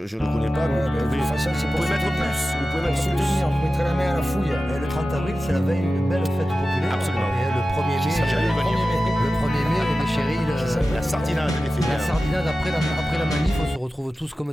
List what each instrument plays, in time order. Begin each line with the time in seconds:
0.20 fingered electric bass D2, string section D3 A3 F#4 C#5, clean electric guitar D3
0.54 clean electric guitar A3
0.87 clean electric guitar D3
1.19 clean electric guitar A3, violin G#5
1.35 violin A5
1.51 clean electric guitar C#4, violin F#5
1.86 clean electric guitar F#4
2.20 clean electric guitar A3
2.52 clean electric guitar D3
2.84 fingered electric bass C#2, clean electric guitar C#3, string section C#3 B3 F4, violin F5
3.17 clean electric guitar F3, violin G#5
3.50 clean electric guitar F3, violin G#5
3.85 clean electric guitar G#3
4.18 clean electric guitar B3
4.51 clean electric guitar F4
4.84 clean electric guitar G#3
5.17 clean electric guitar F3
5.50 clean electric guitar F#2, fingered electric bass F#2, string section F#3 F#4 A4
5.83 clean electric guitar C#3
6.16 clean electric guitar F#3
6.50 clean electric guitar A3, violin G#5
6.66 violin A5
6.82 clean electric guitar C#4, violin F#5
7.16 clean electric guitar F#4, violin G#5
7.50 clean electric guitar A3
7.83 clean electric guitar F#3
8.15 fingered electric bass A1, clean electric guitar A2, string section A3 B4 E5, violin A5
8.49 clean electric guitar E3, violin B5
8.83 clean electric guitar E3
9.16 clean electric guitar A3
9.49 clean electric guitar B3, violin B5
9.82 clean electric guitar E4
10.15 clean electric guitar A3
10.48 clean electric guitar E3
10.81 fingered electric bass D2, clean electric guitar D3, string section D3 C#5 F#5, kick, snare
11.14 clean electric guitar A3
11.31 snare
11.47 clean electric guitar D3, snare
11.80 clean electric guitar A3, violin G#5, snare
11.99 violin A5
12.13 clean electric guitar C#4, violin F#5, kick, snare
12.47 clean electric guitar F#4, snare
12.63 snare
12.80 clean electric guitar A3, snare
12.96 snare
13.13 clean electric guitar D3
13.29 snare
13.46 fingered electric bass C#2, clean electric guitar C#3, string section C#3 C#4 B4 F5, violin F5, kick, snare